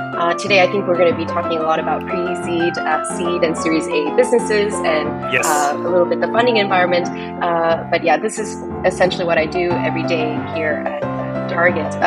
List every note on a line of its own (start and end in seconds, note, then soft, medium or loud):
0.00 0.12 F5 medium
0.00 0.12 F6 medium
0.13 0.31 A3 soft
0.13 0.31 C4 soft
0.13 0.31 F4 medium
0.13 0.29 E5 medium
0.13 0.29 E6 medium
0.29 0.60 D5 medium
0.29 0.62 D6 medium
0.46 0.74 C3 medium
0.46 0.65 E4 soft
0.62 0.93 C5 soft
0.62 0.95 C6 medium
0.78 0.96 A#3 soft
0.78 0.96 C4 soft
0.78 0.97 E4 soft
0.95 1.26 E5 medium
0.95 1.28 E6 medium
1.11 1.39 G2 medium
1.27 1.43 C5 medium
1.27 1.44 C6 medium
1.43 1.62 A#3 soft
1.43 1.62 C4 soft
1.43 1.62 E4 soft
1.43 1.60 E5 medium
1.43 1.60 E6 medium
1.60 1.76 D#5 medium
1.60 1.77 D#6 medium
1.75 2.04 F2 medium
1.75 1.95 A3 medium
2.09 2.28 A3 soft
2.09 2.28 C4 soft
2.09 2.28 F4 medium
2.09 2.26 E5 medium
2.09 2.26 E6 medium
2.26 2.57 F5 medium
2.26 2.59 F6 medium
2.42 2.70 C2 medium
2.60 2.76 G5 medium
2.60 2.76 G6 medium
2.76 2.94 A3 soft
2.76 2.95 C4 soft
2.76 2.95 F4 medium
2.76 2.92 F5 medium
2.76 2.92 F6 medium
2.91 3.23 E5 medium
2.91 3.25 E6 medium
3.09 3.37 F2 medium
3.09 3.28 G#3 medium
3.25 3.56 D5 medium
3.25 3.58 D6 medium
3.41 3.59 G#3 soft
3.41 3.59 B3 medium
3.41 3.60 F4 soft
3.57 3.88 C#5 medium
3.57 3.90 C#6 medium
3.73 4.02 F3 medium
3.91 4.07 B4 medium
3.91 4.07 B5 medium
4.06 4.25 G#3 medium
4.06 4.25 B3 soft
4.06 4.25 F4 soft
4.06 4.23 G#4 medium
4.06 4.23 G#5 medium
4.22 4.69 A4 medium
4.22 4.72 A5 medium
4.39 4.67 F2 medium
4.39 4.59 A3 medium
4.71 4.90 F3 soft
4.71 4.90 C4 medium
4.71 4.91 F4 soft
4.71 4.88 C5 medium
4.71 4.89 C6 medium
4.87 5.19 D5 medium
4.87 5.21 D6 medium
5.05 5.33 C2 medium
5.22 5.38 E5 medium
5.22 5.39 E6 medium
5.39 5.57 F3 soft
5.39 5.57 C4 soft
5.39 5.57 F4 soft
5.39 5.54 D5 medium
5.39 5.55 D6 medium
5.54 5.86 C5 medium
5.54 5.87 C6 medium
5.71 5.99 A#2 medium
5.71 5.91 D4 soft
5.87 6.19 A#4 medium
5.87 6.20 A#5 medium
6.05 6.23 F3 soft
6.05 6.23 A#3 soft
6.05 6.23 D4 soft
6.21 6.37 A4 medium
6.21 6.37 A5 medium
6.36 6.65 C3 medium
6.36 6.56 E4 soft
6.36 6.53 A#4 medium
6.36 6.53 A#5 medium
6.54 6.70 G4 soft
6.54 6.70 G5 medium
6.70 6.88 E3 soft
6.70 6.89 G3 soft
6.70 6.89 C4 soft
6.70 6.86 A4 soft
6.70 6.87 A5 medium
6.88 7.03 G4 soft
6.88 7.04 G5 medium
7.03 7.31 F2 medium
7.03 7.23 A3 soft
7.03 9.33 F4 soft
7.03 9.36 F5 medium
7.37 7.55 F3 soft
7.37 7.55 A3 soft
7.37 7.55 C4 soft
7.70 7.98 C2 medium
8.03 8.22 F3 soft
8.03 8.22 A3 soft
8.03 8.22 C4 soft
8.37 8.65 F2 medium
8.37 8.56 A3 soft
8.70 8.95 D1 medium
8.70 8.95 D2 medium
9.04 9.28 E1 medium
9.04 9.28 E2 medium
9.36 9.61 D1 medium
9.36 9.61 D2 medium
9.55 9.70 F5 medium
9.70 9.98 C2 medium
9.70 9.98 C3 loud
9.70 9.87 A5 loud
9.88 10.04 G5 medium
10.04 10.22 G3 medium
10.04 10.22 C4 medium
10.04 10.22 E4 medium
10.04 10.20 E5 medium
10.20 10.52 F5 medium
10.37 10.64 G1 medium
10.37 10.64 G2 medium
10.53 10.86 E5 medium
10.70 10.88 G3 soft
10.70 10.88 C4 medium
10.70 10.88 E4 medium
10.86 11.02 D5 medium
11.02 11.30 C2 medium
11.02 11.30 C3 medium
11.02 11.18 C5 loud
11.19 11.35 D5 medium
11.35 11.53 G3 medium
11.35 11.53 C4 medium
11.35 11.53 E4 medium
11.35 11.51 E5 medium
11.51 11.84 C5 medium
11.68 11.95 G1 medium
11.68 11.96 G2 medium
11.85 12.01 D5 medium
12.01 12.05 G3 medium
12.01 12.05 C4 medium
12.01 12.05 E4 medium
12.01 12.05 E5 medium